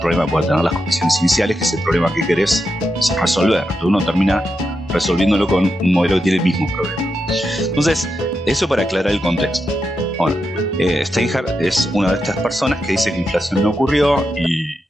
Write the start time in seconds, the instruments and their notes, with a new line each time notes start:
Already playing: fingered electric bass C#2, marimba C#5 E5
0.12 nylon-string guitar G#3, clean electric guitar E4, kick, snare, shekere
0.26 fingered electric bass C#2, clean electric guitar G#4, snare, low agogo, shekere
0.41 fingered electric bass F2, nylon-string guitar E3, marimba A4 C#5, low conga, shekere
0.57 clean electric guitar C#5, high conga, shekere
0.71 fingered electric bass F#2, nylon-string guitar C#4, clean electric guitar F#4, kick, snare, low agogo, shekere
0.86 clean electric guitar A4, snare, high conga
1.01 nylon-string guitar A3, marimba F#5 A5, shekere
1.16 clean electric guitar C#5, snare, shekere
1.31 clean electric guitar F#4, kick, snare, low agogo, shekere
1.46 high conga
1.61 fingered electric bass D#2, nylon-string guitar B3, clean electric guitar F#4, snare, low conga, low agogo, shekere
1.77 fingered electric bass F#2, clean electric guitar A4
1.91 fingered electric bass A1, clean electric guitar C#4, kick, shekere
2.06 clean electric guitar B4, snare
2.21 fingered electric bass A1, clean electric guitar C#4, nylon-string guitar C#4, snare, high conga, low agogo, shekere
2.35 clean electric guitar C#5
2.50 nylon-string guitar A3, clean electric guitar C#4, kick, snare, shekere
2.65 fingered electric bass A1, clean electric guitar A4, snare, low agogo, shekere
2.81 fingered electric bass A1, nylon-string guitar A3, marimba B4 D#5, low conga, shekere
2.95 clean electric guitar B4, snare, high conga, shekere
3.09 fingered electric bass E1, nylon-string guitar B3, clean electric guitar E4, marimba B4 E5, kick, snare, low agogo, shekere
3.25 clean electric guitar G#4, snare, high conga
3.40 nylon-string guitar G#3, marimba C#5 E5, shekere
3.55 clean electric guitar B4, shekere
3.69 clean electric guitar E4, kick, snare, low agogo, shekere
3.86 high conga
4.00 fingered electric bass C#2, nylon-string guitar B3, clean electric guitar E4, snare, low conga, low agogo, shekere
4.15 fingered electric bass E1, clean electric guitar G#4, snare
4.29 fingered electric bass C#2, clean electric guitar E4, marimba C#5 F#5, kick, shekere
4.45 clean electric guitar C#5, snare
4.58 fingered electric bass C#2, nylon-string guitar C#4, clean electric guitar E4, snare, high conga, low agogo, shekere
4.89 nylon-string guitar G#3, clean electric guitar E4, kick, snare, shekere
5.04 fingered electric bass C#2, clean electric guitar G#4, snare, low agogo, shekere
5.18 fingered electric bass C#2, nylon-string guitar G#3, marimba C#5 E5, low conga, shekere
5.33 clean electric guitar C#5, high conga, shekere
5.48 fingered electric bass F#2, nylon-string guitar C#4, clean electric guitar F#4, marimba A4 C#5, kick, snare, low agogo, shekere
5.64 clean electric guitar A4, snare, high conga, shekere
5.80 nylon-string guitar A3
5.94 clean electric guitar C#5, shekere
6.08 clean electric guitar F#4, kick, snare, low agogo, shekere
6.23 high conga, shekere
6.38 fingered electric bass D#2, nylon-string guitar B3, muted clean electric guitar stroke, snare, low conga, low agogo
6.53 fingered electric bass F#2, clean electric guitar A4, high conga, low conga, shekere
6.67 fingered electric bass A1, clean electric guitar A4, kick, shekere
6.83 clean electric guitar C#5, snare, shekere
6.97 fingered electric bass A1, nylon-string guitar C#4, clean electric guitar A4, snare, high conga, low agogo, shekere
7.14 clean electric guitar A5, shekere
7.28 nylon-string guitar A3, clean electric guitar A4, marimba A4 C#5, kick, snare, shekere
7.43 fingered electric bass A1, clean electric guitar B4, snare, high conga, low agogo, shekere
7.58 fingered electric bass A1, nylon-string guitar A3, marimba G#4 B4, low conga, shekere
7.72 clean electric guitar C#5, low conga, shekere
7.88 fingered electric bass E1, nylon-string guitar B3, clean electric guitar E4, kick, snare, low agogo, shekere
8.02 clean electric guitar G#4, snare, high conga
8.19 nylon-string guitar G#3, clean electric guitar E4, marimba G#4 B4, shekere
8.33 fingered electric bass E1, clean electric guitar B4, snare, high conga, shekere
8.48 clean electric guitar E4, kick, snare, low agogo, shekere
8.78 nylon-string guitar E4, clean electric guitar E4, marimba C#5 E5, snare, low agogo, shekere
8.93 snare, shekere
9.08 fingered electric bass C#2, clean electric guitar E4, kick, shekere
9.23 clean electric guitar C#5, snare
9.37 fingered electric bass C#2, nylon-string guitar C#4, clean electric guitar E4, marimba B4 D#5, snare, high conga, low conga, low agogo, shekere
9.53 high conga, shekere
9.68 nylon-string guitar G#3, clean electric guitar E4, marimba G#4 C#5, kick, snare, shekere
9.82 clean electric guitar G#4, snare, low agogo
9.97 nylon-string guitar G#3, clean electric guitar E4, marimba G#4 B4, low conga, shekere
10.13 clean electric guitar C#5, snare
10.26 fingered electric bass F#2, nylon-string guitar C#4, marimba F#4 A4, clean electric guitar F#4, kick, snare, low agogo, shekere
10.42 clean electric guitar A4, snare, high conga
10.54 nylon-string guitar A3, marimba E4 G#4, clean electric guitar F#4, shekere
10.72 fingered electric bass F#2, clean electric guitar C#5, high conga, shekere
10.87 clean electric guitar F#4, kick, snare, low agogo, shekere
11.15 nylon-string guitar B3, marimba F#4 A4, clean electric guitar F#4, snare, low conga, low agogo, shekere
11.32 shekere
11.46 fingered electric bass A1, clean electric guitar C#4, marimba C#5 E5, kick, shekere
11.63 clean electric guitar B4, snare
11.77 fingered electric bass A1, nylon-string guitar C#4, clean electric guitar C#4, snare, high conga, low conga, low agogo, shekere
11.92 high conga, shekere
12.07 nylon-string guitar A3, clean electric guitar C#4, marimba B4 D#5, kick, snare, shekere
12.22 clean electric guitar A4, snare, low agogo
12.36 nylon-string guitar A3, clean electric guitar C#4, marimba B4 E5, low conga, shekere
12.53 clean electric guitar B4
12.66 fingered electric bass E1, nylon-string guitar B3, clean electric guitar E4, kick, snare, low agogo, shekere
12.81 clean electric guitar G#4, snare, high conga
12.96 nylon-string guitar G#3, clean electric guitar E4, marimba C#5 E5, shekere
13.12 fingered electric bass E1, clean electric guitar B4, high conga, shekere
13.26 clean electric guitar E4, kick, snare, low agogo, shekere
13.56 nylon-string guitar B3, clean electric guitar E4, marimba G#4 B4, snare, low conga, low agogo, shekere
13.73 shekere
13.87 fingered electric bass C#2, clean electric guitar E4, kick, shekere
14.02 clean electric guitar C#5, snare
14.16 fingered electric bass C#2, nylon-string guitar C#4, clean electric guitar E4, marimba A4 C#5, snare, high conga, low conga, low agogo, shekere
14.31 high conga, shekere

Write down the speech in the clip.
problema puede tener las condiciones iniciales, que es el problema que querés resolver. Entonces uno termina resolviéndolo con un modelo que tiene el mismo problema. Entonces, eso para aclarar el contexto. Bueno, eh, Steinhardt es una de estas personas que dice que inflación no ocurrió y